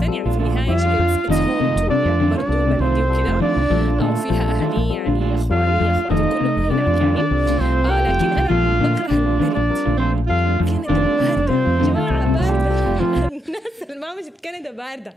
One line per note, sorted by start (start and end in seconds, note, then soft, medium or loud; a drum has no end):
0.00 0.10 F3 medium
0.07 0.30 G3 medium
0.07 0.31 C4 medium
0.07 0.31 F4 medium
0.07 0.31 A4 medium
0.25 0.67 A#1 medium
0.25 0.39 D4 medium
0.25 0.39 F4 medium
0.39 0.58 A3 medium
0.39 0.59 D4 medium
0.39 0.59 F4 medium
0.66 0.97 F2 medium
0.66 0.90 G3 medium
0.66 0.90 C4 medium
0.66 0.90 F4 medium
0.66 1.25 F4 medium
0.66 0.91 G4 medium
0.70 1.26 F5 loud
0.86 0.98 D4 soft
0.86 0.99 F4 medium
0.99 1.14 F2 medium
0.99 1.14 F3 medium
0.99 1.19 D4 medium
0.99 1.19 F4 medium
1.15 muted fingered electric bass stroke soft
1.27 1.44 F1 loud
1.27 1.45 D#3 loud
1.27 1.46 D#3 medium
1.27 1.51 G3 medium
1.27 1.46 A3 medium
1.27 1.51 C4 medium
1.27 1.45 C4 medium
1.27 1.86 D#4 loud
1.27 1.51 F4 medium
1.27 1.45 F4 medium
1.27 1.51 A4 medium
1.27 1.86 D#5 loud
1.46 1.59 A3 soft
1.46 1.59 C4 soft
1.46 1.59 F4 medium
1.59 1.75 C3 medium
1.59 1.79 D#3 medium
1.59 1.79 A3 medium
1.59 1.79 C4 medium
1.59 1.79 F4 medium
1.59 muted fingered electric bass stroke soft
1.76 1.88 F1 medium
1.87 2.05 C3 medium
1.87 2.11 G3 medium
1.87 2.11 C4 medium
1.87 2.33 D4 medium
1.87 2.11 F4 medium
1.87 2.11 A4 medium
1.87 2.33 D5 loud
2.05 2.34 F2 medium
2.05 2.19 A3 soft
2.05 2.20 C4 soft
2.05 2.20 F4 medium
2.20 2.28 D3 medium
2.20 2.39 D#3 medium
2.20 2.39 A3 medium
2.20 2.39 C4 medium
2.20 2.40 F4 medium
2.36 2.83 D4 medium
2.36 2.82 D5 loud
2.36 muted clean electric guitar stroke medium
2.48 2.78 C2 medium
2.48 2.71 G3 medium
2.48 2.71 C4 medium
2.48 2.71 F4 medium
2.48 2.72 A4 medium
2.67 2.82 C3 medium
2.67 2.79 A3 soft
2.67 2.80 C4 soft
2.79 3.23 C2 medium
2.79 2.99 D#3 medium
2.79 2.99 A3 medium
2.79 2.99 C4 medium
2.79 3.41 C4 medium
2.79 3.00 F4 medium
2.79 3.40 C5 loud
3.08 3.31 G3 medium
3.08 3.32 C4 medium
3.08 3.32 F4 medium
3.08 3.32 A4 medium
3.26 3.39 F1 medium
3.26 3.40 A3 soft
3.26 3.40 F4 medium
3.26 muted clean electric guitar stroke medium
3.40 3.59 D#3 medium
3.40 3.55 F3 medium
3.40 3.59 A3 medium
3.40 3.60 C4 medium
3.40 4.04 D4 medium
3.40 3.60 F4 medium
3.40 4.01 D5 loud
3.56 3.69 C2 medium
3.69 3.98 A#1 loud
3.69 3.86 F3 medium
3.69 3.92 G3 medium
3.69 3.87 A3 medium
3.69 3.92 C4 medium
3.69 3.87 D4 medium
3.69 3.92 F4 medium
3.69 3.92 A4 medium
3.69 muted clean electric guitar stroke medium
3.88 4.00 D4 soft
3.88 4.00 F4 medium
4.00 4.16 A#2 medium
4.00 4.15 D3 medium
4.00 4.19 A3 medium
4.00 4.91 A3 medium
4.00 4.20 D4 medium
4.00 4.20 F4 medium
4.00 4.90 A4 medium
4.29 4.58 A#1 medium
4.29 4.45 F3 medium
4.29 4.52 G3 medium
4.29 4.52 C4 medium
4.29 4.52 F4 medium
4.29 4.52 A4 medium
4.47 4.60 D4 soft
4.47 4.60 F4 medium
4.60 4.68 D#3 medium
4.60 4.79 A3 medium
4.60 4.80 D4 medium
4.60 4.80 F4 medium
4.76 4.90 A#1 medium
4.76 4.91 F3 medium
4.89 5.12 G3 medium
4.89 5.12 C4 medium
4.89 5.12 F4 medium
4.89 5.12 A4 medium
5.06 5.48 A#1 medium
5.06 5.21 D3 medium
5.06 5.19 D4 soft
5.06 5.20 F4 medium
5.20 5.39 A3 medium
5.20 5.40 D4 medium
5.20 5.40 F4 medium
5.49 5.79 F2 medium
5.49 5.72 G3 medium
5.49 5.72 C4 medium
5.49 5.72 F4 medium
5.49 6.07 F4 medium
5.49 5.73 A4 medium
5.49 6.07 F5 loud
5.67 5.80 D4 soft
5.67 5.80 F4 medium
5.80 5.96 F2 medium
5.80 5.95 F3 medium
5.80 5.99 A3 medium
5.80 6.00 D4 medium
5.80 6.00 F4 medium
5.97 muted fingered electric bass stroke soft
6.09 6.26 F1 loud
6.09 6.27 D#3 medium
6.09 6.26 D#3 medium
6.09 6.32 G3 medium
6.09 6.26 A3 medium
6.09 6.32 C4 medium
6.09 6.73 D#4 medium
6.09 6.32 F4 medium
6.09 6.32 A4 medium
6.09 6.71 D#5 loud
6.09 muted clean electric guitar stroke medium
6.26 6.40 A3 soft
6.26 6.40 C4 soft
6.26 6.40 F4 soft
6.40 6.56 C3 medium
6.40 6.60 A3 medium
6.40 muted fingered electric bass stroke soft
6.40 muted clean electric guitar stroke medium
6.57 6.69 F1 medium
6.70 6.86 C3 medium
6.70 6.92 G3 medium
6.70 6.93 C4 medium
6.70 7.16 D4 medium
6.70 6.93 F4 medium
6.70 6.93 G4 medium
6.70 7.16 D5 loud
6.86 7.15 F2 medium
6.86 6.99 A3 soft
6.86 6.99 C4 soft
6.86 6.99 F4 medium
6.99 7.09 D3 medium
6.99 7.19 D#3 medium
6.99 7.19 A3 medium
6.99 7.19 C4 medium
6.99 7.19 F4 medium
7.16 7.32 D#3 medium
7.16 7.60 D4 medium
7.16 7.62 D5 loud
7.31 7.59 C2 medium
7.31 7.53 G3 medium
7.31 7.53 C4 medium
7.31 7.53 F4 medium
7.31 7.53 A4 medium
7.46 7.62 C3 medium
7.46 7.59 A3 soft
7.46 7.59 C4 soft
7.46 7.60 F4 medium
7.58 8.04 C2 medium
7.58 7.79 A3 medium
7.58 7.91 C4 medium
7.58 7.79 C4 medium
7.58 7.80 F4 medium
7.58 7.92 C5 loud
7.58 muted clean electric guitar stroke medium
7.89 8.12 G3 medium
7.89 8.12 C4 medium
7.89 8.13 F4 medium
7.89 8.48 G4 medium
7.89 8.13 A4 medium
7.89 8.48 G5 loud
8.07 8.19 F1 medium
8.07 8.19 A3 soft
8.07 8.20 C4 soft
8.07 8.20 F4 medium
8.20 8.39 D#3 medium
8.20 8.36 F3 medium
8.20 8.39 A3 medium
8.20 8.40 C4 medium
8.20 8.40 F4 medium
8.37 8.49 C2 medium
8.48 8.78 A#1 loud
8.48 8.65 F3 medium
8.48 8.66 F3 medium
8.48 8.72 G3 medium
8.48 8.72 C4 medium
8.48 8.66 D4 medium
8.48 9.05 F4 medium
8.48 8.72 F4 medium
8.48 8.65 F4 medium
8.48 8.73 A4 medium
8.48 9.06 F5 loud
8.48 muted clean electric guitar stroke medium
8.66 8.79 A3 soft
8.66 8.79 D4 medium
8.66 8.80 F4 medium
8.79 8.95 A#2 loud
8.79 8.96 D3 medium
8.79 8.99 F3 medium
8.79 8.99 A3 medium
8.79 8.99 D4 medium
8.79 9.00 F4 medium
9.08 9.39 A#1 medium
9.08 9.25 D3 medium
9.08 9.32 G3 medium
9.08 9.32 C4 medium
9.08 9.52 D4 medium
9.08 9.33 F4 medium
9.08 9.33 G4 medium
9.08 9.52 D5 medium
9.26 9.38 A3 soft
9.26 9.39 D4 soft
9.26 9.39 F4 medium
9.39 9.48 D#3 medium
9.39 9.59 F3 medium
9.39 9.59 A3 medium
9.39 9.59 D4 medium
9.39 9.59 F4 medium
9.54 9.69 A#1 medium
9.54 9.72 F3 medium
9.54 9.96 D4 medium
9.54 9.96 D5 loud
9.69 9.92 G3 medium
9.69 9.92 C4 medium
9.69 9.92 F4 medium
9.69 9.92 A#4 medium
9.85 10.28 A#1 medium
9.85 10.01 D3 medium
9.85 9.98 A3 soft
9.85 9.98 D4 soft
9.85 9.99 F4 medium
9.97 10.19 F3 medium
9.97 10.19 A3 medium
9.97 10.11 C4 medium
9.97 10.19 D4 medium
9.97 10.19 F4 medium
9.97 10.13 C5 medium
10.27 10.58 F2 medium
10.27 10.52 G3 medium
10.27 10.52 C4 medium
10.27 10.59 F4 medium
10.27 10.52 F4 medium
10.27 10.52 A4 medium
10.27 10.61 F5 loud
10.45 10.58 A3 soft
10.45 10.58 D4 soft
10.45 10.59 F4 medium
10.59 10.76 F2 medium
10.59 10.79 F3 medium
10.59 10.75 F3 medium
10.59 10.79 A3 medium
10.59 10.79 D4 medium
10.59 10.79 F4 medium
10.76 muted fingered electric bass stroke soft
10.87 11.05 F1 loud
10.87 11.06 D#3 medium
10.87 11.05 D#3 medium
10.87 11.12 G3 medium
10.87 11.05 A3 medium
10.87 11.05 C4 medium
10.87 11.12 C4 medium
10.87 11.50 D4 loud
10.87 11.04 F4 medium
10.87 11.12 F4 medium
10.87 11.12 A4 medium
10.87 11.49 D5 loud
11.05 11.18 A3 soft
11.05 11.18 C4 medium
11.05 11.18 F4 medium
11.18 11.35 C3 medium
11.18 11.38 D#3 medium
11.18 11.39 A3 medium
11.18 11.39 C4 medium
11.18 muted clean electric guitar stroke medium
11.18 muted fingered electric bass stroke soft
11.36 11.49 F1 medium
11.48 11.65 C3 medium
11.48 11.72 G3 medium
11.48 11.94 C4 medium
11.48 11.72 C4 medium
11.48 11.72 F4 medium
11.48 11.94 C5 loud
11.48 11.72 C5 medium
11.65 11.95 F2 medium
11.65 11.78 A3 soft
11.65 11.78 C4 soft
11.65 11.78 F4 medium
11.78 11.89 D3 medium
11.78 11.98 D#3 medium
11.78 11.99 A3 medium
11.78 11.99 C4 medium
11.78 11.99 F4 medium
11.94 12.12 D#3 medium
11.94 12.36 A3 medium
11.94 12.36 A4 medium
12.09 12.38 C2 medium
12.09 12.32 G3 medium
12.09 12.32 C4 medium
12.09 12.32 F4 medium
12.09 12.32 C5 medium
12.25 12.42 C3 medium
12.25 12.38 A3 soft
12.25 12.39 C4 medium
12.25 muted clean electric guitar stroke medium
12.38 12.84 C2 loud
12.38 12.59 D#3 medium
12.38 13.01 G3 medium
12.38 12.59 A3 medium
12.38 12.59 C4 medium
12.38 12.59 F4 medium
12.38 13.01 G4 medium
12.69 12.92 G3 medium
12.69 12.92 C4 medium
12.69 12.92 F4 medium
12.69 12.92 A4 medium
12.86 12.99 F1 medium
12.86 12.98 A3 soft
12.86 12.98 C4 soft
12.86 12.98 F4 medium
12.99 13.29 F3 medium
12.99 13.16 F3 medium
12.99 13.19 A3 medium
12.99 13.19 C4 medium
12.99 13.19 F4 medium
12.99 13.29 F4 medium
12.99 muted clean electric guitar stroke medium
13.16 13.29 C2 medium